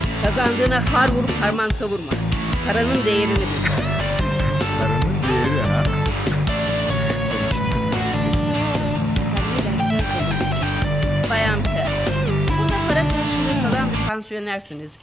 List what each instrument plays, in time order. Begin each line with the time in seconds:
0.03 picked electric bass A1, distorted electric guitar A2 E3 A3, kick
0.24 picked electric bass G1, distorted electric guitar G2 D3 G3, kick, open hi-hat
0.36 snare
0.44 picked electric bass G2, distorted electric guitar G3 D4 G4, snare, open hi-hat
0.66 picked electric bass A1, distorted electric guitar A2 E3, kick, open hi-hat
0.86 picked electric bass A1, distorted electric guitar A2 E3 A3, kick, open hi-hat
1.07 picked electric bass A1, distorted electric guitar A2 E3, kick
1.28 picked electric bass D2, distorted electric guitar D3 A3 D4, snare
1.50 open hi-hat
1.70 kick, open hi-hat
1.91 open hi-hat
2.11 picked electric bass A1, distorted electric guitar A2 E3, snare, open hi-hat
2.31 picked electric bass A1, distorted electric guitar A2 E3 A3, kick, open hi-hat
2.52 picked electric bass E2, distorted electric guitar E3 B3 E4, kick, open hi-hat
2.74 open hi-hat
2.94 picked electric bass A2, distorted electric guitar A3 E4 A4, snare
3.15 open hi-hat
3.36 picked electric bass G1, distorted electric guitar G2 D3 G3, kick, crash
3.56 picked electric bass G1, distorted electric guitar G2 D3, open hi-hat
3.77 picked electric bass G1, distorted electric guitar G2 D3, lead electric guitar E5, snare, open hi-hat
3.98 picked electric bass G1, distorted electric guitar G2 D3 G3, lead electric guitar D5, open hi-hat
4.19 picked electric bass G1, distorted electric guitar G2 D3, lead electric guitar C5, kick, open hi-hat
4.39 picked electric bass G1, distorted electric guitar G2 D3, kick
4.60 picked electric bass G1, distorted electric guitar G2 D3 G3, lead electric guitar A4, snare, open hi-hat
4.81 picked electric bass G1, distorted electric guitar G2 D3, lead electric guitar A4, open hi-hat
5.01 picked electric bass G1, distorted electric guitar G2 D3, kick, open hi-hat
5.22 picked electric bass G1, distorted electric guitar G2 D3 G3, lead electric guitar A4, open hi-hat
5.43 picked electric bass G1, distorted electric guitar G2 D3, lead electric guitar C5, snare, open hi-hat
5.64 picked electric bass G1, distorted electric guitar G2 D3, lead electric guitar D5, open hi-hat
5.85 picked electric bass G1, distorted electric guitar G2 D3, lead electric guitar A4, kick, open hi-hat
6.06 picked electric bass G1, distorted electric guitar G2 D3 G3, kick, open hi-hat
6.26 picked electric bass G1, distorted electric guitar G2 D3, snare, open hi-hat
6.47 picked electric bass A1, distorted electric guitar D3 A3 D4, lead electric guitar D5, kick, crash
6.67 picked electric bass A1, distorted electric guitar D3 A3 D4
6.88 picked electric bass A1, distorted electric guitar D3 A3, lead electric guitar C#5, open hi-hat
7.08 picked electric bass A1, distorted electric guitar D3 A3, snare, open hi-hat
7.29 picked electric bass A1, distorted electric guitar D3 A3 D4, lead electric guitar C#5, open hi-hat
7.51 picked electric bass A1, distorted electric guitar D3 A3, lead electric guitar B4, kick, open hi-hat
7.72 picked electric bass A1, distorted electric guitar D3 A3, kick, open hi-hat
7.91 picked electric bass A1, distorted electric guitar D3 A3 D4, lead electric guitar F#4, snare, open hi-hat
8.13 picked electric bass A1, distorted electric guitar D3 A3, lead electric guitar D4, open hi-hat
8.33 picked electric bass A1, distorted electric guitar D3 A3, kick, open hi-hat
8.54 picked electric bass A1, distorted electric guitar D3 A3 D4, open hi-hat
8.74 picked electric bass A1, distorted electric guitar D3 A3, snare, open hi-hat
8.95 picked electric bass A1, distorted electric guitar D3 A3, open hi-hat
9.16 picked electric bass A1, distorted electric guitar D3 A3, kick
9.36 picked electric bass A1, distorted electric guitar D3 A3 D4, kick, open hi-hat
9.57 picked electric bass A1, distorted electric guitar D3 A3, snare, open hi-hat
9.77 picked electric bass A1, distorted electric guitar D3 A3, lead electric guitar G5, open hi-hat
9.90 lead electric guitar E5
9.98 picked electric bass G1, distorted electric guitar G2 D3 G3, lead electric guitar G5, kick, crash
10.11 lead electric guitar G5
10.19 picked electric bass G1, distorted electric guitar G2 D3, lead electric guitar E5, open hi-hat
10.31 lead electric guitar G5, snare
10.40 picked electric bass G1, distorted electric guitar G2 D3, lead electric guitar G5, snare, open hi-hat
10.52 lead electric guitar E5
10.61 picked electric bass G1, distorted electric guitar G2 D3 G3, lead electric guitar G5, open hi-hat
10.81 picked electric bass G1, distorted electric guitar G2 D3, lead electric guitar D5, kick
11.03 picked electric bass G1, distorted electric guitar G2 D3, kick, open hi-hat
11.23 picked electric bass G1, distorted electric guitar G2 D3 G3, snare, open hi-hat
11.44 picked electric bass G1, distorted electric guitar G2 D3, open hi-hat
11.65 picked electric bass G1, distorted electric guitar G2 D3, lead electric guitar E5, kick, open hi-hat
11.85 picked electric bass G1, distorted electric guitar G2 D3 G3, lead electric guitar D5, open hi-hat
12.06 picked electric bass G1, distorted electric guitar G2 D3, lead electric guitar C5, snare, open hi-hat
12.27 picked electric bass G1, distorted electric guitar G2 D3, lead electric guitar G4, open hi-hat
12.48 picked electric bass G1, distorted electric guitar G2 D3, lead electric guitar E4, kick, open hi-hat
12.68 picked electric bass G1, distorted electric guitar G2 D3 G3, lead electric guitar E4, kick, open hi-hat
12.89 picked electric bass B1, distorted electric guitar G2 D3, lead electric guitar D4, snare, open hi-hat
13.10 picked electric bass A1, distorted electric guitar D3 A3 D4, kick, crash
13.30 picked electric bass A1, distorted electric guitar D3 A3 D4
13.51 picked electric bass A1, distorted electric guitar D3 A3, open hi-hat
13.72 picked electric bass A1, distorted electric guitar D3 A3, snare, open hi-hat
13.93 picked electric bass A1, distorted electric guitar D3 A3 D4, open hi-hat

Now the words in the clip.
Kazandığına har vurup harman savurma. Paranın değerini bil. Paranın değeri ha? Tombişim hadi kalk seninle bir tur atalım. Sen ne dersen kabulüm canım. Bayan Pert. Burada para karşılığı kalan bir pansiyonersiniz.